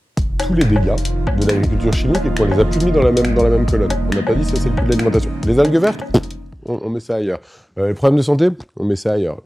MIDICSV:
0, 0, Header, 1, 6, 480
1, 0, Start_track
1, 0, Key_signature, -4, "minor"
1, 0, Tempo, 437956
1, 192, Time_signature, 4, 2, 24, 8
1, 9940, End_track
2, 0, Start_track
2, 0, Title_t, "Synth texture"
2, 0, Program_c, 0, 99
2, 191, Note_on_c, 0, 75, 87
2, 192, Note_on_c, 0, 63, 87
2, 7885, Note_off_c, 0, 63, 0
2, 7885, Note_off_c, 0, 75, 0
2, 9940, End_track
3, 0, Start_track
3, 0, Title_t, "Tine electric piano"
3, 0, Program_c, 1, 4
3, 380, Control_c, 1, 64, 127
3, 432, Note_on_c, 1, 63, 64
3, 1389, Note_on_c, 1, 58, 72
3, 2099, Note_off_c, 1, 63, 0
3, 3057, Note_off_c, 1, 58, 0
3, 3555, Note_on_c, 1, 55, 76
3, 3795, Note_on_c, 1, 58, 78
3, 4046, Control_c, 1, 64, 0
3, 4230, Note_off_c, 1, 55, 0
3, 4240, Note_off_c, 1, 58, 0
3, 4255, Control_c, 1, 64, 127
3, 4518, Note_on_c, 1, 56, 52
3, 5719, Note_on_c, 1, 61, 66
3, 6182, Note_off_c, 1, 56, 0
3, 7156, Note_on_c, 1, 60, 57
3, 7383, Note_off_c, 1, 61, 0
3, 7888, Control_c, 1, 64, 0
3, 8071, Note_off_c, 1, 60, 0
3, 9940, End_track
4, 0, Start_track
4, 0, Title_t, "Analog synth pad"
4, 0, Program_c, 2, 89
4, 187, Note_on_c, 2, 51, 76
4, 187, Note_on_c, 2, 53, 70
4, 187, Note_on_c, 2, 65, 85
4, 3991, Note_off_c, 2, 51, 0
4, 3991, Note_off_c, 2, 53, 0
4, 3991, Note_off_c, 2, 65, 0
4, 4032, Note_on_c, 2, 63, 86
4, 4033, Note_on_c, 2, 49, 78
4, 4034, Note_on_c, 2, 53, 74
4, 7834, Note_off_c, 2, 49, 0
4, 7834, Note_off_c, 2, 63, 0
4, 7835, Note_off_c, 2, 53, 0
4, 9940, End_track
5, 0, Start_track
5, 0, Title_t, "Sub bass"
5, 0, Program_c, 3, 38
5, 192, Note_on_c, 3, 29, 95
5, 902, Note_off_c, 3, 29, 0
5, 913, Note_on_c, 3, 29, 87
5, 1382, Note_off_c, 3, 29, 0
5, 1872, Note_on_c, 3, 27, 87
5, 2731, Note_off_c, 3, 27, 0
5, 2833, Note_on_c, 3, 29, 89
5, 3303, Note_off_c, 3, 29, 0
5, 3314, Note_on_c, 3, 32, 100
5, 4032, Note_on_c, 3, 29, 107
5, 4049, Note_off_c, 3, 32, 0
5, 4502, Note_off_c, 3, 29, 0
5, 4756, Note_on_c, 3, 29, 87
5, 5224, Note_off_c, 3, 29, 0
5, 6674, Note_on_c, 3, 29, 88
5, 7143, Note_off_c, 3, 29, 0
5, 7631, Note_on_c, 3, 41, 96
5, 7859, Note_off_c, 3, 41, 0
5, 9940, End_track
6, 0, Start_track
6, 0, Title_t, "Drums"
6, 189, Note_on_c, 9, 36, 112
6, 191, Note_on_c, 9, 42, 53
6, 299, Note_off_c, 9, 36, 0
6, 300, Note_off_c, 9, 42, 0
6, 434, Note_on_c, 9, 42, 55
6, 434, Note_on_c, 9, 77, 52
6, 543, Note_off_c, 9, 42, 0
6, 543, Note_off_c, 9, 77, 0
6, 672, Note_on_c, 9, 26, 100
6, 672, Note_on_c, 9, 42, 54
6, 781, Note_off_c, 9, 26, 0
6, 781, Note_off_c, 9, 42, 0
6, 832, Note_on_c, 9, 77, 52
6, 942, Note_off_c, 9, 77, 0
6, 1072, Note_on_c, 9, 42, 29
6, 1152, Note_off_c, 9, 42, 0
6, 1152, Note_on_c, 9, 42, 54
6, 1262, Note_off_c, 9, 42, 0
6, 1390, Note_on_c, 9, 36, 97
6, 1393, Note_on_c, 9, 77, 64
6, 1500, Note_off_c, 9, 36, 0
6, 1503, Note_off_c, 9, 77, 0
6, 1552, Note_on_c, 9, 42, 54
6, 1636, Note_off_c, 9, 42, 0
6, 1636, Note_on_c, 9, 26, 103
6, 1636, Note_on_c, 9, 42, 57
6, 1745, Note_off_c, 9, 26, 0
6, 1745, Note_off_c, 9, 42, 0
6, 1790, Note_on_c, 9, 36, 95
6, 1793, Note_on_c, 9, 42, 30
6, 1900, Note_off_c, 9, 36, 0
6, 1903, Note_off_c, 9, 42, 0
6, 2110, Note_on_c, 9, 36, 118
6, 2111, Note_on_c, 9, 42, 54
6, 2220, Note_off_c, 9, 36, 0
6, 2221, Note_off_c, 9, 42, 0
6, 2353, Note_on_c, 9, 42, 56
6, 2353, Note_on_c, 9, 77, 51
6, 2463, Note_off_c, 9, 42, 0
6, 2463, Note_off_c, 9, 77, 0
6, 2592, Note_on_c, 9, 26, 103
6, 2592, Note_on_c, 9, 42, 58
6, 2702, Note_off_c, 9, 26, 0
6, 2702, Note_off_c, 9, 42, 0
6, 2755, Note_on_c, 9, 77, 49
6, 2865, Note_off_c, 9, 77, 0
6, 2993, Note_on_c, 9, 42, 29
6, 3073, Note_off_c, 9, 42, 0
6, 3073, Note_on_c, 9, 42, 54
6, 3183, Note_off_c, 9, 42, 0
6, 3311, Note_on_c, 9, 36, 101
6, 3421, Note_off_c, 9, 36, 0
6, 3472, Note_on_c, 9, 42, 57
6, 3558, Note_off_c, 9, 42, 0
6, 3558, Note_on_c, 9, 26, 102
6, 3558, Note_on_c, 9, 42, 55
6, 3667, Note_off_c, 9, 26, 0
6, 3667, Note_off_c, 9, 42, 0
6, 3711, Note_on_c, 9, 36, 60
6, 3719, Note_on_c, 9, 42, 31
6, 3821, Note_off_c, 9, 36, 0
6, 3828, Note_off_c, 9, 42, 0
6, 4032, Note_on_c, 9, 36, 122
6, 4037, Note_on_c, 9, 42, 53
6, 4142, Note_off_c, 9, 36, 0
6, 4147, Note_off_c, 9, 42, 0
6, 4278, Note_on_c, 9, 42, 54
6, 4278, Note_on_c, 9, 77, 50
6, 4387, Note_off_c, 9, 42, 0
6, 4387, Note_off_c, 9, 77, 0
6, 4517, Note_on_c, 9, 26, 108
6, 4517, Note_on_c, 9, 42, 55
6, 4627, Note_off_c, 9, 26, 0
6, 4627, Note_off_c, 9, 42, 0
6, 4676, Note_on_c, 9, 77, 49
6, 4785, Note_off_c, 9, 77, 0
6, 4915, Note_on_c, 9, 42, 30
6, 4994, Note_off_c, 9, 42, 0
6, 4994, Note_on_c, 9, 42, 55
6, 5104, Note_off_c, 9, 42, 0
6, 5232, Note_on_c, 9, 36, 105
6, 5234, Note_on_c, 9, 77, 63
6, 5342, Note_off_c, 9, 36, 0
6, 5344, Note_off_c, 9, 77, 0
6, 5394, Note_on_c, 9, 42, 54
6, 5472, Note_off_c, 9, 42, 0
6, 5472, Note_on_c, 9, 26, 108
6, 5472, Note_on_c, 9, 42, 55
6, 5582, Note_off_c, 9, 26, 0
6, 5582, Note_off_c, 9, 42, 0
6, 5631, Note_on_c, 9, 36, 106
6, 5633, Note_on_c, 9, 42, 31
6, 5741, Note_off_c, 9, 36, 0
6, 5743, Note_off_c, 9, 42, 0
6, 5950, Note_on_c, 9, 42, 54
6, 5951, Note_on_c, 9, 36, 116
6, 6060, Note_off_c, 9, 36, 0
6, 6060, Note_off_c, 9, 42, 0
6, 6189, Note_on_c, 9, 42, 54
6, 6189, Note_on_c, 9, 77, 49
6, 6298, Note_off_c, 9, 42, 0
6, 6298, Note_off_c, 9, 77, 0
6, 6434, Note_on_c, 9, 26, 105
6, 6434, Note_on_c, 9, 42, 54
6, 6543, Note_off_c, 9, 26, 0
6, 6543, Note_off_c, 9, 42, 0
6, 6592, Note_on_c, 9, 77, 49
6, 6701, Note_off_c, 9, 77, 0
6, 6831, Note_on_c, 9, 42, 29
6, 6910, Note_off_c, 9, 42, 0
6, 6910, Note_on_c, 9, 42, 53
6, 7020, Note_off_c, 9, 42, 0
6, 7151, Note_on_c, 9, 36, 103
6, 7260, Note_off_c, 9, 36, 0
6, 7309, Note_on_c, 9, 42, 54
6, 7389, Note_off_c, 9, 42, 0
6, 7389, Note_on_c, 9, 26, 108
6, 7389, Note_on_c, 9, 42, 56
6, 7499, Note_off_c, 9, 26, 0
6, 7499, Note_off_c, 9, 42, 0
6, 7549, Note_on_c, 9, 42, 30
6, 7550, Note_on_c, 9, 36, 61
6, 7659, Note_off_c, 9, 42, 0
6, 7660, Note_off_c, 9, 36, 0
6, 9940, End_track
0, 0, End_of_file